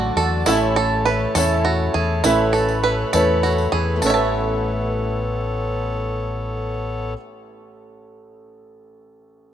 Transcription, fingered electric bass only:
0.16 0.43 E2 loud
0.46 1.25 A1 loud
1.35 1.88 E2 loud
1.95 2.21 E2 loud
2.24 3.03 A1 loud
3.14 3.66 E2 loud
3.73 3.99 E2 loud
4.03 7.14 A1 loud

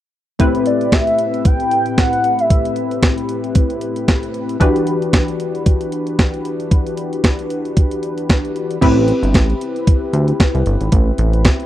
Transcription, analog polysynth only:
0.39 4.57 A2 medium
0.39 4.57 C4 medium
0.39 4.57 E4 medium
0.39 4.57 G4 medium
0.39 4.57 B4 medium
4.60 8.77 E3 medium
4.60 8.78 D4 medium
4.60 8.78 F#4 medium
4.60 8.78 G4 medium
4.60 8.78 B4 medium
8.81 11.66 C4 medium
8.81 11.66 E4 medium
8.81 11.66 G4 medium
8.81 11.66 B4 medium

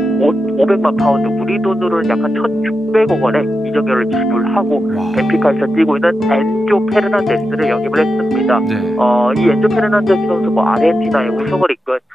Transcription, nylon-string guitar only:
0.00 1.01 E4 medium
0.99 2.06 F4 medium
2.04 3.08 D4 medium
3.08 4.15 E4 medium
4.13 4.87 F4 medium
5.17 6.18 G4 medium
6.22 6.91 A4 medium
6.92 7.17 G4 medium
7.19 7.26 G4 medium
7.27 7.36 F4 medium
7.62 7.95 F4 medium
7.96 8.30 G4 medium
8.31 9.06 A4 medium
9.36 9.70 G4 medium
9.70 9.80 F4 medium
10.07 10.76 G4 medium
10.76 11.04 F4 medium
11.05 11.11 F4 soft
11.11 11.38 E4 medium
11.39 11.46 E4 soft
11.47 11.63 D4 medium

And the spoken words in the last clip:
5, 500만 파운드 우리 돈으로는 약간 1,600억 원의 이적료를 지불하고 와. 벤피카에서 뛰고 있는 엔조 페르난데스를 영입을 했습니다. 네. 어, 이 엔조 페르난데스 선수 뭐 아르헨티나의 우승을 이끈